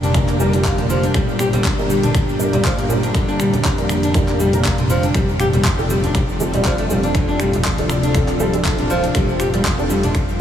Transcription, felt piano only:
0.00 0.12 A#3 medium
0.00 0.12 D4 medium
0.00 0.12 G4 medium
0.00 0.12 A#4 medium
0.15 0.37 A#3 medium
0.15 0.37 D4 medium
0.15 0.37 G4 medium
0.15 0.37 A#4 loud
0.40 0.52 A#3 loud
0.40 0.52 D4 medium
0.40 0.52 G4 medium
0.40 0.52 A#4 loud
0.54 1.75 A#3 medium
0.54 1.75 D4 medium
0.54 1.75 G4 medium
0.54 1.75 A#4 medium
1.79 1.90 A#3 medium
1.79 1.90 D4 medium
1.79 1.90 G4 medium
1.79 1.90 A#4 medium
2.39 2.50 A#3 medium
2.39 2.50 D4 medium
2.39 2.50 G4 medium
2.39 2.50 A#4 medium
2.53 2.87 A#3 medium
2.53 2.87 D4 medium
2.53 2.87 G4 medium
2.53 2.87 D5 medium
2.90 3.75 A#3 medium
2.90 3.75 D4 medium
2.90 3.75 G4 medium
2.90 3.75 A#4 medium
3.78 4.12 A#3 medium
3.78 4.12 D4 medium
3.78 4.12 G4 medium
3.78 4.12 A#4 medium
4.15 4.37 A#3 medium
4.15 4.37 D4 medium
4.15 4.37 G4 medium
4.15 4.37 A#4 loud
4.53 4.73 A#3 medium
4.53 4.73 D4 medium
4.53 4.73 G4 medium
4.53 4.73 A#4 loud
5.79 5.90 C4 medium
5.79 5.90 D4 medium
5.79 5.90 F4 medium
5.79 5.90 A4 medium
6.40 6.50 C4 medium
6.40 6.50 D4 medium
6.40 6.50 F4 medium
6.40 6.50 A4 medium
6.54 6.87 C4 medium
6.54 6.87 D4 medium
6.54 6.87 F4 medium
6.54 6.87 D5 medium
6.90 7.75 C4 medium
6.90 7.75 D4 medium
6.90 7.75 F4 medium
6.90 7.75 A4 medium
7.79 8.12 C4 medium
7.79 8.12 D4 medium
7.79 8.12 F4 medium
7.79 8.12 A4 medium
8.15 8.37 C4 medium
8.15 8.37 D4 medium
8.15 8.37 F4 medium
8.15 8.37 A4 loud
8.40 8.52 C4 loud
8.40 8.52 D4 medium
8.40 8.52 F4 medium
8.40 8.52 A4 loud
8.54 9.75 C4 medium
8.54 9.75 D4 medium
8.54 9.75 F4 medium
8.54 9.75 A4 loud
9.79 9.90 C4 medium
9.79 9.90 D4 medium
9.79 9.90 F4 medium
9.79 9.90 A4 medium

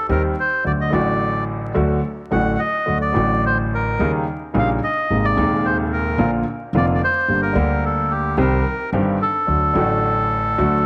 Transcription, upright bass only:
0.09 0.33 D#2 medium
0.65 0.88 D2 soft
0.93 1.72 A1 medium
1.75 1.99 D2 medium
2.32 2.55 A1 medium
2.88 3.11 D2 soft
3.16 3.95 A1 medium
4.00 4.23 D#2 medium
4.55 4.78 A#1 medium
5.10 5.33 G#1 soft
5.37 6.16 D#2 medium
6.18 6.42 A#1 medium
6.73 6.97 F1 medium
7.28 7.52 G1 soft
7.55 8.34 D2 medium
8.38 8.61 C2 medium
8.93 9.16 G1 medium
9.48 9.71 D2 soft
9.75 10.54 A1 medium
10.59 10.82 D2 medium

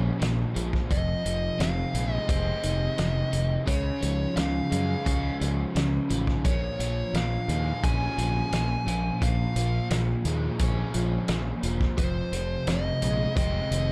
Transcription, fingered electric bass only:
0.22 0.44 A#1 medium
0.56 0.79 A#1 medium
0.91 1.13 F1 loud
1.25 1.48 F1 medium
1.60 1.82 F1 medium
1.94 2.17 A#1 medium
2.29 2.52 F1 medium
2.64 2.87 F1 medium
2.99 3.21 F1 medium
3.33 3.56 F1 medium
3.68 3.90 C#2 medium
4.03 4.25 C#2 medium
4.37 4.59 C#2 medium
4.72 4.94 F#2 medium
5.07 5.29 C#2 medium
5.41 5.64 C#2 medium
5.75 5.98 C#2 medium
6.11 6.33 A1 medium
6.45 6.68 A#1 medium
6.79 7.02 A#1 medium
7.14 7.36 A#1 medium
7.48 7.71 D#2 medium
7.84 8.06 A#1 medium
8.18 8.41 A#1 medium
8.53 8.75 A#1 medium
8.87 9.09 A#1 medium
9.22 9.44 A#1 medium
9.56 9.78 A#1 medium
9.91 10.13 A#1 medium
10.25 10.48 D#2 medium
10.60 10.82 A#1 medium
10.95 11.17 A#1 medium
11.29 11.52 A#1 medium
11.63 11.86 E1 medium
11.98 12.21 F1 medium
12.32 12.55 F1 medium
12.67 12.90 F1 medium
13.02 13.25 A#1 medium
13.36 13.59 F1 medium
13.71 13.91 F1 medium

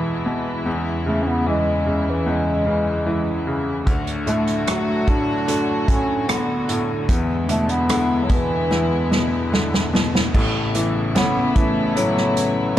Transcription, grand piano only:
0.00 0.62 E2 soft
0.00 0.26 B2 soft
0.00 0.68 E3 soft
0.26 0.65 B2 soft
0.66 2.25 E2 medium
1.06 1.85 C#3 soft
1.46 3.03 E3 soft
1.86 2.65 C#3 soft
2.26 3.83 E2 medium
2.66 3.45 C#3 soft
3.07 3.85 E3 medium
3.47 3.86 C#3 soft
3.87 7.04 D2 medium
4.26 5.06 A2 medium
4.67 6.24 F#3 soft
5.07 5.86 A2 soft
5.47 6.27 D3 medium
5.88 6.67 A2 soft
6.28 7.06 D3 medium
6.69 7.08 A2 soft
7.09 8.69 E2 medium
7.49 8.29 B2 medium
7.89 9.49 D3 medium
8.30 9.10 B2 medium
8.71 10.31 E2 medium
9.11 9.92 B2 soft
9.52 10.32 D3 medium
9.94 10.33 B2 medium
10.35 12.78 A1 medium
10.35 11.14 A2 medium
10.75 11.54 E3 medium
11.15 11.95 A2 medium
11.56 12.75 E3 medium
11.96 12.78 A2 medium

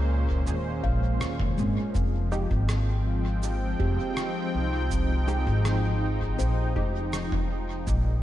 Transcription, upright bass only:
0.00 0.43 C#2 medium
0.47 0.80 D#2 medium
0.84 1.20 A#1 medium
1.21 1.54 D#2 medium
1.58 1.74 G#1 medium
1.95 2.47 F1 medium
2.51 3.77 G#1 loud
3.80 3.97 F1 medium
4.54 5.43 C2 medium
5.47 6.36 G#1 medium
6.39 6.72 A#1 medium
6.76 7.84 F1 medium
7.87 8.22 A#1 medium

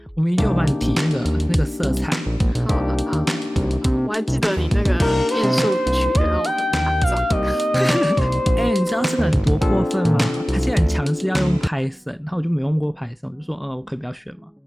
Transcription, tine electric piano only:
0.38 2.65 A#3 medium
0.38 2.65 D4 medium
0.38 2.65 D#4 medium
0.38 2.66 G4 medium
2.69 4.96 A#3 medium
2.69 4.96 D4 medium
2.69 4.96 D#4 medium
2.69 4.97 G4 medium
4.99 7.27 A#3 medium
4.99 7.27 D4 medium
4.99 7.27 D#4 medium
4.99 7.27 G4 medium
7.30 9.57 A#3 medium
7.30 9.57 C4 medium
7.30 9.58 D#4 medium
7.30 9.58 G4 medium
9.61 11.67 C4 medium
9.61 11.67 D4 medium
9.61 11.67 F4 medium
9.61 11.67 A4 medium

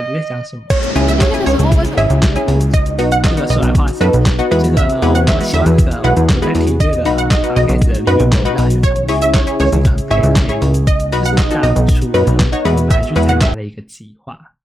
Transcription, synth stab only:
0.96 1.13 C#4 medium
0.96 1.13 E4 medium
0.96 1.13 G#4 loud
1.34 1.63 C#4 medium
1.34 1.63 E4 medium
1.34 1.63 G#4 medium
1.97 2.15 C#4 medium
1.97 2.15 E4 medium
1.97 2.15 G#4 medium
2.36 2.65 C#4 medium
2.36 2.65 E4 medium
2.36 2.65 G#4 loud
2.99 3.16 B3 medium
2.99 3.16 D#4 medium
2.99 3.17 F#4 medium
3.37 3.66 B3 medium
3.37 3.66 D#4 medium
3.37 3.66 F#4 medium
4.01 4.18 B3 medium
4.01 4.18 D#4 medium
4.01 4.18 A4 medium
4.39 4.50 B3 loud
4.39 4.52 D#4 medium
4.39 4.50 F#4 loud
4.51 4.92 G#3 loud
4.51 4.92 B3 medium
4.51 4.92 E4 medium
4.51 4.92 F#4 medium
4.51 4.92 B4 loud
5.02 5.20 G#3 medium
5.02 5.20 B3 medium
5.02 5.20 E4 medium
5.02 5.20 F#4 medium
5.02 5.20 B4 loud
5.40 5.70 G#3 medium
5.40 5.70 B3 medium
5.40 5.70 E4 medium
5.40 5.70 F#4 medium
5.40 5.70 B4 medium
6.04 6.21 G#3 medium
6.04 6.21 B3 medium
6.04 6.21 E4 medium
6.04 6.22 F#4 medium
6.04 6.22 B4 medium
6.42 6.71 G#3 medium
6.42 6.71 B3 medium
6.42 6.71 E4 medium
6.42 6.71 F#4 medium
6.42 6.72 B4 medium
7.05 7.23 D#4 medium
7.05 7.23 F#4 medium
7.05 7.23 B4 medium
7.43 7.73 D#4 medium
7.43 7.73 F#4 medium
7.43 7.73 B4 medium
8.07 8.25 D#4 medium
8.07 8.25 F#4 medium
8.07 8.25 B4 medium
8.45 8.74 D#4 loud
8.45 8.75 F#4 loud
8.45 8.75 B4 loud
9.09 9.26 E4 medium
9.09 9.27 G#4 medium
9.09 9.27 C#5 medium
9.47 9.76 E4 medium
9.47 9.76 G#4 medium
9.47 9.77 C#5 medium
10.11 10.28 E4 medium
10.11 10.28 G#4 medium
10.11 10.28 C#5 medium
10.49 10.78 E4 medium
10.49 10.78 G#4 medium
10.49 10.78 C#5 loud
11.12 11.30 D#4 medium
11.12 11.30 F#4 medium
11.12 11.30 B4 medium
11.51 11.80 D#4 medium
11.51 11.80 F#4 medium
11.51 11.80 A4 medium
12.14 12.32 D#4 medium
12.14 12.32 F#4 medium
12.14 12.32 B4 medium
12.52 12.65 D#4 loud
12.52 12.64 F#4 loud
12.52 12.65 C#5 loud
12.65 13.06 G#3 loud
12.65 13.06 B3 medium
12.65 13.06 E4 medium
12.65 13.06 F#4 medium
12.65 13.06 B4 loud
13.16 13.33 G#3 medium
13.16 13.33 B3 medium
13.16 13.34 E4 medium
13.16 13.34 F#4 medium
13.16 13.34 B4 medium

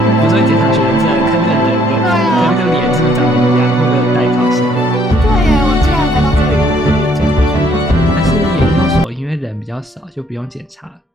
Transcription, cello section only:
0.00 2.33 A2 soft
2.33 4.88 B2 soft
5.11 5.18 D2 medium
5.29 5.36 D2 soft
5.47 5.54 D2 soft
5.64 5.71 D2 soft
5.81 5.88 D2 soft
5.99 6.06 D2 soft
6.16 6.23 D2 soft
6.34 6.41 D2 soft
6.50 6.57 D2 soft
6.68 6.75 D2 soft
6.85 6.92 D2 medium
7.20 7.27 D2 soft
7.37 7.45 D2 medium
7.55 7.62 D2 soft
7.72 7.79 D2 soft
7.89 7.96 E2 medium
8.07 8.14 E2 soft
8.25 8.32 E2 soft
8.43 8.50 E2 soft
8.60 8.67 E2 medium
8.78 8.85 E2 soft
8.95 9.02 E2 soft

